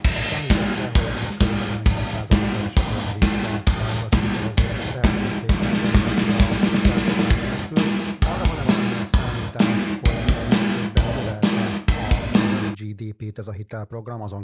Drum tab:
CC |x---------------|----------------|----------------|----------------|
HH |--x-xxx-x-x-x-x-|xxx-xxx-x-xxxxx-|x-x-xxx-x-x-x-x-|----------------|
SD |----o------oo---|----o-------o---|----o-------o---|oooooooooooooooo|
BD |o---o---o---o---|o---o---o---o---|o---o---o---o---|o---o---o---o---|

CC |----------------|----------------|----------------|
HH |x-x-x-x-x-x-x-x-|x-x-x-x-x-x-x-x-|x-x-x-x-x-x-x-x-|
SD |----o-------o---|----o-------o---|----o-------o---|
BD |o-------o-o-----|o-------o-o-----|o-------o-o-----|